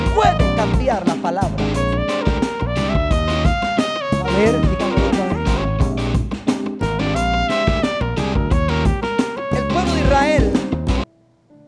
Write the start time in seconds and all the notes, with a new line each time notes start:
Already playing: A#4
0.06 muted overdriven electric guitar stroke, kick, closed hi-hat, low conga
0.17 D#5
0.23 G#1, muted overdriven electric guitar stroke
0.39 A#1 G#3 C4 D4 G4 D5, muted overdriven electric guitar stroke, kick, closed hi-hat, muted conga
0.58 G#3 D4 G4 D5, closed hi-hat, muted conga
0.62 A#4
0.73 muted overdriven electric guitar stroke, kick, closed hi-hat, high conga
0.91 muted overdriven electric guitar stroke, snare, high conga
1.06 G#3 C4 D4 G4, muted overdriven electric guitar stroke, snare, closed hi-hat
1.25 muted overdriven electric guitar stroke
1.41 G#1, snare, closed hi-hat, high conga, low conga
1.58 G#3 C4 D4 G4 G#4 D5, high conga
1.74 A#1 C#5, muted overdriven electric guitar stroke, closed hi-hat
1.93 muted overdriven electric guitar stroke
1.98 D5
2.08 G#3 D4 G4 C5, snare, closed hi-hat
2.22 A#4 D5
2.26 D2 G#3 D4 G4, kick, snare, high conga
2.42 snare, closed hi-hat, high conga
2.60 A#1, muted overdriven electric guitar stroke, muted conga
2.67 D5
2.76 C2 G#3 D4 G4 D5, closed hi-hat, low conga
2.89 E5
2.94 D2, muted overdriven electric guitar stroke, kick
3.11 D#2 D#5, muted overdriven electric guitar stroke, kick, closed hi-hat, muted conga
3.28 C#4 F4 G4 C#5, closed hi-hat
3.44 F5, muted overdriven electric guitar stroke, kick, closed hi-hat, high conga
3.62 muted overdriven electric guitar stroke, snare, high conga
3.77 D#5, muted overdriven electric guitar stroke, snare, closed hi-hat
3.96 muted overdriven electric guitar stroke
4.01 C#5
4.12 C#2, closed hi-hat, high conga, low conga
4.24 A#4 C5
4.29 C#4 F4 G4, closed hi-hat, high conga
4.45 D#2 G3 C4 C#4 D#4 D#5, muted overdriven electric guitar stroke, closed hi-hat, muted conga
4.63 muted overdriven electric guitar stroke, kick, snare, muted conga
4.67 C#5
4.78 G3 C4 C#4 F4 G4 C5, closed hi-hat
4.91 A#4
4.97 G2 C#4 F4 G4 C#5, kick, snare, high conga
5.12 G4, snare, closed hi-hat, muted conga, high conga
5.30 D#2, muted overdriven electric guitar stroke
5.36 A#4
5.46 G1 C#4 F4 G4 C5, kick, closed hi-hat, low conga
5.57 C#5
5.64 G#1, muted overdriven electric guitar stroke
5.79 A#1 G#3 C4 D4 G4, muted overdriven electric guitar stroke, kick, closed hi-hat, muted conga
5.98 G#3 D4 G4 D5, closed hi-hat
6.14 muted overdriven electric guitar stroke, kick, closed hi-hat, high conga
6.31 muted overdriven electric guitar stroke, snare, high conga
6.47 G#3 C4 D4 G4, muted overdriven electric guitar stroke, snare, closed hi-hat, muted conga
6.66 muted overdriven electric guitar stroke, muted conga
6.81 G#1 A#4, snare, closed hi-hat, high conga, low conga
6.99 G#3 C4 D4 F4 G4 D5, high conga
7.07 G4
7.14 A#1 F5, muted overdriven electric guitar stroke, closed hi-hat
7.34 muted overdriven electric guitar stroke
7.49 G#3 D4 G4 C5 E5, snare, closed hi-hat
7.67 D2 G#3 D4 G4 D5, kick, snare, high conga
7.82 D5, snare, closed hi-hat, high conga
8.01 A#1 A#4, muted overdriven electric guitar stroke, muted conga
8.17 C2 G#3 D4 G4 G#4 D5, closed hi-hat, low conga
8.35 D2 A#4, muted overdriven electric guitar stroke, kick
8.51 D#2 C#5, muted overdriven electric guitar stroke, kick, closed hi-hat
8.69 C#4 F4 G4 A#4 C#5, muted conga
8.85 G4, muted overdriven electric guitar stroke, kick, closed hi-hat, high conga
9.02 A#4, muted overdriven electric guitar stroke, snare, high conga
9.19 muted overdriven electric guitar stroke, snare, closed hi-hat, muted conga
9.37 C#5, muted overdriven electric guitar stroke, muted conga
9.51 C#2, closed hi-hat, high conga, low conga
9.70 C#4 F4 G4 C5, high conga
9.85 D#2 G3 C4 C#4 F4 G4 C5, closed hi-hat, muted conga
10.05 kick, snare
10.20 G3 C4 C#4 D#4 G4, muted overdriven electric guitar stroke, open hi-hat
10.38 G2 A#4, muted overdriven electric guitar stroke, kick, snare, high conga
10.53 C5, snare, closed hi-hat, muted conga, high conga
10.72 D#2, muted overdriven electric guitar stroke
10.87 C2 C#4 F4 G4 C5 C#5, kick, closed hi-hat, low conga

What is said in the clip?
puede cambiar la palabra profética. A ver, dígamelo otra vez. El pueblo de Israel